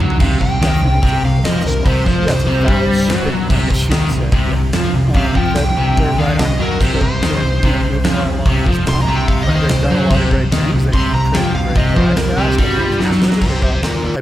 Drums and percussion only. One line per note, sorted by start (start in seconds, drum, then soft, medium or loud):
0.00 mid tom medium
0.10 floor tom medium
0.20 kick loud
0.20 crash loud
0.41 kick medium
0.62 snare loud
0.62 open hi-hat medium
0.72 snare soft
1.03 kick loud
1.03 open hi-hat medium
1.45 snare loud
1.45 open hi-hat medium
1.85 kick loud
1.85 open hi-hat medium
2.06 kick medium
2.28 snare loud
2.28 open hi-hat medium
2.39 snare soft
2.68 kick loud
2.68 open hi-hat medium
3.09 snare loud
3.09 open hi-hat medium
3.50 kick loud
3.50 crash loud
3.70 kick loud
3.91 snare loud
3.91 open hi-hat medium
4.02 snare soft
4.32 kick loud
4.32 open hi-hat medium
4.73 snare loud
4.73 open hi-hat medium
5.14 kick loud
5.14 open hi-hat medium
5.35 kick medium
5.55 snare loud
5.55 open hi-hat medium
5.97 kick loud
5.97 open hi-hat medium
6.39 snare loud
6.39 open hi-hat medium
6.81 kick loud
6.81 crash loud
7.01 kick medium
7.22 snare loud
7.22 open hi-hat medium
7.63 kick loud
7.63 open hi-hat medium
8.04 snare loud
8.04 open hi-hat medium
8.46 kick loud
8.46 open hi-hat medium
8.66 kick medium
8.86 snare loud
8.86 open hi-hat medium
8.98 snare soft
9.28 kick loud
9.28 open hi-hat medium
9.69 snare loud
9.69 open hi-hat medium
10.10 kick loud
10.10 crash loud
10.31 kick medium
10.52 snare loud
10.52 open hi-hat medium
10.93 kick loud
10.93 open hi-hat medium
11.34 snare loud
11.34 open hi-hat medium
11.75 kick loud
11.75 open hi-hat medium
11.96 kick loud
12.16 snare loud
12.16 open hi-hat medium
12.58 kick loud
12.58 open hi-hat medium
13.01 snare medium
13.11 snare medium
13.22 snare loud
13.32 snare loud
13.41 kick loud
13.41 crash loud
13.62 kick medium
13.83 snare medium
13.83 open hi-hat soft